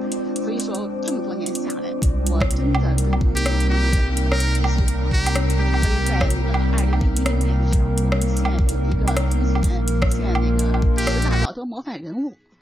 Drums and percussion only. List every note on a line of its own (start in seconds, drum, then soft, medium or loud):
0.12 closed hi-hat medium
0.36 closed hi-hat soft
0.60 closed hi-hat medium
0.75 closed hi-hat soft
1.08 closed hi-hat medium
1.46 closed hi-hat medium
1.55 closed hi-hat medium
1.70 closed hi-hat soft
2.02 kick loud
2.02 closed hi-hat medium
2.27 closed hi-hat medium
2.41 kick loud
2.41 cross-stick loud
2.51 closed hi-hat medium
2.75 low woodblock medium
2.98 closed hi-hat medium
3.13 low woodblock soft
3.21 kick loud
3.37 closed hi-hat medium
3.46 cross-stick loud
3.46 closed hi-hat medium
3.60 closed hi-hat soft
3.93 kick loud
3.93 closed hi-hat medium
4.17 closed hi-hat medium
4.32 cross-stick loud
4.40 closed hi-hat medium
4.55 closed hi-hat soft
4.64 low woodblock medium
4.78 kick loud
4.88 closed hi-hat medium
5.11 kick medium
5.26 closed hi-hat medium
5.26 low woodblock medium
5.35 cross-stick loud
5.35 closed hi-hat medium
5.50 closed hi-hat soft
5.74 low woodblock soft
5.82 kick loud
5.82 closed hi-hat medium
6.06 closed hi-hat medium
6.21 kick loud
6.21 cross-stick loud
6.30 closed hi-hat medium
6.54 low woodblock medium
6.78 closed hi-hat medium
6.93 low woodblock soft
7.01 kick loud
7.16 closed hi-hat medium
7.26 cross-stick loud
7.26 closed hi-hat medium
7.41 closed hi-hat soft
7.73 kick loud
7.73 closed hi-hat medium
7.98 closed hi-hat medium
8.12 cross-stick loud
8.21 closed hi-hat medium
8.37 closed hi-hat soft
8.45 low woodblock medium
8.59 kick loud
8.69 closed hi-hat medium
8.92 kick medium
9.08 closed hi-hat medium
9.08 low woodblock medium
9.17 cross-stick loud
9.17 closed hi-hat medium
9.31 closed hi-hat soft
9.55 low woodblock soft
9.63 kick loud
9.63 closed hi-hat medium
9.88 closed hi-hat medium
10.02 kick loud
10.02 cross-stick loud
10.11 closed hi-hat medium
10.35 low woodblock medium
10.59 closed hi-hat medium
10.74 low woodblock soft
10.82 kick loud
10.98 closed hi-hat medium
11.07 cross-stick loud
11.07 closed hi-hat medium
11.22 closed hi-hat soft